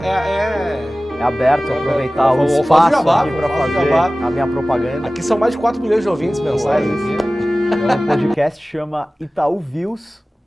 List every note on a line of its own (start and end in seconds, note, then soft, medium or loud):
0.00 0.52 D#2 soft
0.00 0.56 A#4 medium
0.54 1.06 A#3 soft
0.54 1.06 D#4 soft
0.54 1.11 G#4 medium
1.09 1.59 A#3 soft
1.09 1.60 D#4 soft
1.09 2.14 G4 medium
1.63 2.10 A#3 soft
1.63 2.10 D#4 soft
2.14 2.60 A#3 soft
2.14 2.61 D#4 soft
2.14 2.66 F4 medium
2.64 3.11 A#3 soft
2.64 3.17 D#4 medium
2.64 3.11 D#4 soft
3.15 3.65 D#2 soft
3.15 4.22 G4 medium
3.66 4.15 A3 soft
3.66 4.15 C4 soft
3.66 4.15 F4 soft
4.18 4.67 A3 soft
4.18 4.68 C4 soft
4.18 4.68 F4 soft
4.18 5.74 F4 soft
4.71 5.19 A3 soft
4.71 5.19 C4 soft
4.71 5.19 F4 soft
5.23 5.69 A3 soft
5.23 5.69 C4 soft
5.23 5.69 F4 soft
5.72 6.18 A3 soft
5.72 6.19 C4 soft
5.72 6.19 F4 soft
6.21 6.70 D2 soft
6.21 6.73 G#4 medium
6.70 7.17 G#3 soft
6.70 7.17 A#3 soft
6.70 7.17 F4 soft
6.70 7.21 G4 medium
7.19 7.66 G#3 soft
7.19 7.66 A#3 soft
7.19 8.23 F4 medium
7.19 7.66 F4 soft
7.68 8.16 G#3 soft
7.68 8.16 A#3 soft
7.68 8.16 F4 soft
8.20 8.34 G#3 soft
8.20 8.34 A#3 soft
8.20 8.34 D#4 medium
8.20 8.34 F4 soft